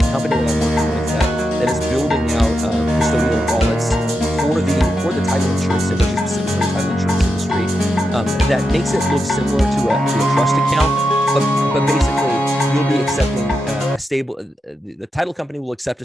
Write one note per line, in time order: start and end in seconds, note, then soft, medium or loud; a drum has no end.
0.00 1.07 D#3 medium
0.00 0.60 A#3 medium
0.00 0.84 F4 medium
0.00 kick loud
0.00 open hi-hat medium
0.00 shaker medium
0.19 shaker soft
0.31 1.43 D#2 loud
0.31 2.10 A#4 medium
0.31 open hi-hat medium
0.31 low woodblock medium
0.48 open hi-hat medium
0.48 shaker medium
0.61 0.91 A#3 medium
0.61 open hi-hat medium
0.61 shaker medium
0.77 1.11 F#3 medium
0.77 low woodblock medium
0.77 shaker medium
0.90 2.40 A#3 medium
0.90 open hi-hat soft
1.07 1.80 D#3 loud
1.07 open hi-hat medium
1.07 shaker medium
1.20 3.00 F#4 medium
1.20 kick loud
1.20 cross-stick medium
1.20 open hi-hat medium
1.20 low woodblock medium
1.20 shaker medium
1.38 1.86 F#3 medium
1.38 shaker medium
1.51 3.31 D#4 medium
1.51 open hi-hat medium
1.67 2.03 D#2 medium
1.67 low woodblock medium
1.67 shaker medium
1.80 2.86 D#3 medium
1.80 open hi-hat medium
1.80 shaker medium
1.98 shaker medium
2.10 2.63 D#2 loud
2.10 3.90 A#4 medium
2.10 low woodblock medium
2.28 open hi-hat medium
2.28 shaker medium
2.40 2.70 A#3 loud
2.40 kick loud
2.40 open hi-hat medium
2.40 shaker medium
2.57 2.91 F#3 medium
2.57 shaker medium
2.71 3.53 D#2 loud
2.71 4.20 A#3 medium
2.71 open hi-hat soft
2.87 3.59 D#3 loud
2.87 open hi-hat medium
3.00 5.44 F#4 loud
3.00 open hi-hat medium
3.00 low woodblock medium
3.00 shaker medium
3.17 3.66 F#3 loud
3.17 shaker medium
3.31 6.01 D#4 medium
3.31 open hi-hat soft
3.48 open hi-hat medium
3.48 low woodblock medium
3.48 shaker medium
3.61 4.20 A#2 medium
3.61 4.66 D#3 medium
3.61 kick loud
3.61 cross-stick medium
3.61 open hi-hat medium
3.61 shaker medium
3.79 shaker soft
3.86 shaker soft
3.90 6.03 A#4 loud
3.90 kick medium
3.90 open hi-hat medium
3.90 low woodblock medium
3.90 shaker soft
4.01 shaker soft
4.08 open hi-hat medium
4.08 shaker medium
4.20 4.40 D#2 medium
4.20 4.51 A#3 loud
4.20 open hi-hat medium
4.20 shaker medium
4.37 4.71 F#3 medium
4.37 low woodblock medium
4.37 shaker soft
4.51 5.03 F#2 medium
4.51 5.10 A#3 medium
4.51 open hi-hat soft
4.67 4.86 D#3 loud
4.67 open hi-hat medium
4.67 shaker medium
4.80 6.60 C#4 loud
4.80 kick loud
4.80 open hi-hat medium
4.80 low woodblock medium
4.80 shaker medium
4.97 5.46 F#3 loud
4.97 shaker soft
5.10 6.23 F#2 medium
5.10 6.89 A#3 medium
5.10 open hi-hat soft
5.27 open hi-hat medium
5.27 low woodblock medium
5.27 shaker medium
5.40 6.46 C#3 medium
5.40 open hi-hat medium
5.40 shaker medium
5.57 shaker medium
5.70 7.49 F#4 loud
5.70 open hi-hat soft
5.70 low woodblock medium
5.79 shaker medium
5.87 open hi-hat soft
5.91 open hi-hat soft
5.96 6.29 G#3 medium
5.96 kick loud
5.96 open hi-hat soft
6.00 cross-stick medium
6.00 open hi-hat medium
6.00 shaker medium
6.17 6.51 F#3 medium
6.17 low woodblock medium
6.17 shaker medium
6.30 7.78 G#3 medium
6.30 open hi-hat medium
6.47 6.82 F#2 medium
6.47 7.18 C#3 loud
6.47 open hi-hat medium
6.47 shaker medium
6.60 8.39 C#4 loud
6.60 open hi-hat medium
6.60 low woodblock medium
6.60 shaker medium
6.77 7.26 F#3 loud
6.77 shaker medium
6.90 7.42 F#2 medium
6.90 8.69 A#3 medium
7.09 open hi-hat medium
7.09 low woodblock medium
7.09 shaker medium
7.19 8.25 C#3 medium
7.19 kick loud
7.19 open hi-hat medium
7.19 shaker medium
7.38 shaker soft
7.49 8.32 F#2 medium
7.49 9.29 F#4 loud
7.49 open hi-hat soft
7.49 low woodblock medium
7.67 open hi-hat medium
7.67 shaker medium
7.79 8.08 G#3 loud
7.79 open hi-hat medium
7.79 shaker medium
7.96 8.31 F#3 medium
7.96 low woodblock medium
7.96 shaker soft
8.09 9.58 G#3 medium
8.09 open hi-hat soft
8.26 8.98 C#3 loud
8.26 shaker medium
8.40 8.99 C#2 medium
8.40 10.49 C#4 loud
8.40 kick loud
8.40 cross-stick medium
8.40 open hi-hat medium
8.40 low woodblock medium
8.40 shaker medium
8.56 9.06 F#3 medium
8.56 shaker medium
8.69 11.91 A#3 medium
8.69 kick medium
8.69 open hi-hat medium
8.87 open hi-hat medium
8.87 low woodblock soft
8.90 low woodblock soft
8.96 9.66 C#3 medium
8.96 low woodblock soft
9.00 9.20 F#2 medium
9.00 open hi-hat medium
9.00 low woodblock medium
9.00 shaker medium
9.06 low woodblock medium
9.10 low woodblock medium
9.17 shaker soft
9.19 shaker soft
9.23 shaker soft
9.26 shaker soft
9.27 9.82 C#2 medium
9.27 9.82 F#4 loud
9.27 open hi-hat soft
9.27 low woodblock medium
9.27 shaker soft
9.47 open hi-hat soft
9.47 shaker medium
9.56 13.96 F3 medium
9.56 9.88 G#3 loud
9.56 kick loud
9.56 open hi-hat soft
9.60 9.93 G#5 medium
9.60 open hi-hat medium
9.60 shaker medium
9.66 open hi-hat soft
9.76 10.11 F3 medium
9.76 shaker medium
9.89 11.02 C#3 loud
9.89 11.38 G#3 medium
9.89 10.23 A#5 medium
9.89 open hi-hat soft
9.89 low woodblock medium
10.06 10.78 C#3 loud
10.06 open hi-hat medium
10.06 shaker medium
10.19 11.99 F4 loud
10.19 10.83 C6 loud
10.19 open hi-hat medium
10.19 shaker medium
10.37 10.86 F3 loud
10.37 low woodblock medium
10.37 shaker medium
10.43 13.96 G#4 medium
10.43 13.96 C#5 medium
10.50 12.29 C#4 medium
10.50 open hi-hat soft
10.67 open hi-hat soft
10.67 shaker medium
10.80 11.86 C#3 medium
10.80 11.41 C#6 loud
10.80 kick loud
10.80 cross-stick medium
10.80 open hi-hat medium
10.80 low woodblock medium
10.80 shaker medium
10.96 11.55 F3 loud
10.96 shaker medium
11.10 12.90 G#4 medium
11.10 open hi-hat medium
11.20 open hi-hat soft
11.27 11.62 C#3 medium
11.27 open hi-hat medium
11.27 low woodblock medium
11.27 shaker medium
11.30 open hi-hat soft
11.40 11.69 G#3 loud
11.40 11.73 C#6 medium
11.40 open hi-hat medium
11.40 shaker medium
11.56 11.91 F3 medium
11.56 shaker medium
11.70 12.22 C#3 medium
11.70 13.19 G#3 medium
11.70 12.04 A#5 medium
11.87 12.58 C#3 loud
11.87 open hi-hat medium
11.87 low woodblock medium
11.87 shaker medium
11.99 13.80 F4 loud
11.99 12.92 G#5 medium
11.99 kick loud
11.99 open hi-hat medium
11.99 shaker medium
12.16 12.66 F3 loud
12.16 low woodblock medium
12.16 shaker medium
12.29 13.12 C#3 medium
12.29 13.96 C#4 medium
12.29 open hi-hat medium
12.47 open hi-hat medium
12.47 shaker medium
12.60 13.66 C#3 medium
12.60 open hi-hat medium
12.60 low woodblock medium
12.60 shaker medium
12.76 13.36 F3 medium
12.90 13.96 G#4 loud
12.90 open hi-hat soft
13.07 open hi-hat medium
13.07 low woodblock medium
13.07 shaker medium
13.20 13.81 C#2 medium
13.20 13.49 G#3 loud
13.20 kick loud
13.20 cross-stick medium
13.20 open hi-hat medium
13.20 shaker medium
13.37 13.71 F3 medium
13.37 shaker medium
13.49 13.96 G#3 medium
13.49 kick medium
13.49 open hi-hat medium
13.49 low woodblock medium
13.66 13.96 C#3 loud
13.66 open hi-hat medium
13.66 shaker medium
13.80 13.96 C#3 medium
13.80 13.96 F4 loud
13.80 13.96 C#5 medium
13.80 open hi-hat medium
13.80 shaker medium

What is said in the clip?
a company that i'm working with that that is building out um, custodial wallets for the for the title insurance industry specific for the title insurance industry um, that makes it look similar to a to a trust account but Mhm. but basically you'll be accepting uh, a stable uh, the, title company will accept a